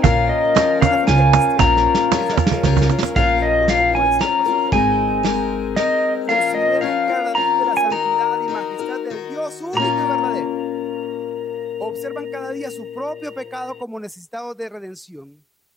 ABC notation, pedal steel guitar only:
X:1
M:3/4
L:1/16
Q:1/4=115
K:Bbm
V:1 name="Pedal steel guitar"
f2 e4 f2 a4 | b8 z4 | f2 e2 f2 a2 b4 | a8 e3 z |
f2 e2 f4 b3 a | b8 z4 | b12- | b12 |]